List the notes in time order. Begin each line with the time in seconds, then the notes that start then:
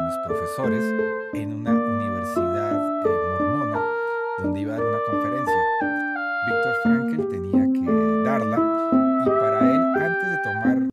Already playing: C4 E5
0.29 A4 D5
0.63 A3 C5
0.99 A4
1.33 D4
1.66 A#3 D5
2.36 F4 E5
2.71 D4
3.05 A4 D5
3.40 D4
3.75 A#4 A5
4.44 D4
4.78 A#4 D5
5.12 D4
5.47 A#4 A5
5.80 D4 G5
6.16 F5
6.50 A#4
6.85 A#3
7.18 G4
7.53 C4
7.87 A3 D5
8.56 E4 E5
8.92 C4
9.26 G4 E5
9.61 C4
9.94 G4 G5
10.65 C4